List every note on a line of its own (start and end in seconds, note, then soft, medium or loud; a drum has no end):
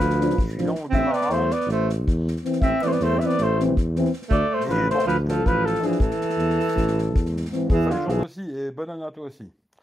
0.00 0.38 D2 loud
0.00 0.46 F3 medium
0.00 0.44 B4 medium
0.10 snare soft
0.20 0.35 F3 medium
0.20 0.35 D4 medium
0.20 snare soft
0.30 snare soft
0.37 0.67 A1 medium
0.37 kick medium
0.49 snare soft
0.58 0.72 F3 medium
0.58 0.72 D4 soft
0.58 snare soft
0.66 snare soft
0.75 snare soft
0.90 1.03 A1 medium
0.90 1.13 C4 medium
0.90 kick medium
0.94 1.15 E5 medium
1.12 1.33 B3 medium
1.12 1.33 D5 medium
1.12 snare soft
1.21 snare soft
1.30 1.51 E2 medium
1.30 1.54 A3 medium
1.30 1.54 C5 medium
1.30 snare soft
1.51 1.70 B3 medium
1.51 1.70 D5 medium
1.51 snare soft
1.61 snare soft
1.67 2.08 A1 medium
1.67 snare soft
1.71 1.90 A3 medium
1.71 1.91 C5 medium
1.90 snare soft
2.07 2.37 E2 medium
2.07 kick medium
2.28 snare soft
2.36 snare soft
2.44 2.60 E3 soft
2.44 2.60 C4 medium
2.44 snare soft
2.53 snare soft
2.61 2.73 A1 medium
2.61 2.84 C4 medium
2.61 2.85 E5 medium
2.61 kick medium
2.82 2.97 E3 medium
2.82 2.87 B3 medium
2.82 2.98 C4 soft
2.82 2.90 D5 medium
2.82 snare soft
2.86 2.91 A3 medium
2.86 3.02 B3 medium
2.86 2.94 C5 medium
2.92 3.04 D5 medium
2.92 snare soft
3.00 3.22 E2 medium
3.00 3.16 A3 medium
3.00 3.20 C5 medium
3.00 snare soft
3.15 3.22 C4 soft
3.19 3.37 E3 medium
3.19 3.40 B3 medium
3.19 3.37 C4 medium
3.19 3.27 E5 medium
3.19 snare soft
3.26 3.45 D5 medium
3.26 snare soft
3.38 3.78 A1 loud
3.38 3.60 A3 medium
3.38 snare soft
3.43 3.62 C5 medium
3.60 3.74 E3 medium
3.60 3.75 C4 medium
3.60 snare soft
3.77 4.07 E2 medium
3.77 kick medium
3.96 4.10 E3 medium
3.96 4.11 C4 medium
3.96 snare soft
4.05 snare soft
4.13 snare soft
4.22 snare soft
4.29 4.42 D2 loud
4.29 4.49 A3 medium
4.29 4.55 D5 loud
4.29 kick medium
4.49 4.64 A3 medium
4.54 4.67 C5 medium
4.61 4.69 A3 medium
4.61 snare soft
4.67 4.90 A1 medium
4.67 4.87 F3 medium
4.67 4.90 B4 medium
4.67 4.71 C5 medium
4.67 snare soft
4.88 5.06 A3 medium
4.88 5.07 C5 loud
4.88 snare soft
4.99 snare soft
5.06 5.47 D2 medium
5.06 5.16 F3 loud
5.06 5.17 B4 medium
5.06 snare soft
5.27 5.44 F3 medium
5.27 5.48 A4 medium
5.27 snare soft
5.44 5.75 A1 medium
5.44 5.65 F3 medium
5.44 5.67 B4 medium
5.44 kick medium
5.65 5.83 F3 medium
5.65 5.87 A4 medium
5.65 snare soft
5.75 snare soft
5.81 5.99 E3 medium
5.81 5.97 F3 medium
5.81 5.98 D4 medium
5.81 6.04 G#4 medium
5.81 snare soft
5.92 snare soft
5.98 6.10 A1 medium
5.98 7.35 E3 medium
5.98 7.36 A4 medium
5.98 kick medium
6.11 snare soft
6.21 snare soft
6.30 snare soft
6.37 6.59 E2 medium
6.37 snare soft
6.50 snare soft
6.60 snare soft
6.68 snare soft
6.76 7.18 A1 medium
6.76 kick medium
6.76 snare soft
6.88 snare soft
6.98 snare soft
7.16 7.46 E2 medium
7.16 kick medium
7.26 snare soft
7.37 snare soft
7.45 snare soft
7.52 7.68 E3 soft
7.52 7.67 C4 soft
7.52 snare soft
7.70 7.91 E2 loud
7.70 7.92 E3 medium
7.70 7.93 G#4 medium
7.70 kick loud
7.90 8.08 D3 medium
7.90 8.11 F4 medium
7.90 snare soft
8.06 8.23 B1 loud
8.06 8.23 E3 medium
8.06 8.23 G#4 medium
8.06 snare soft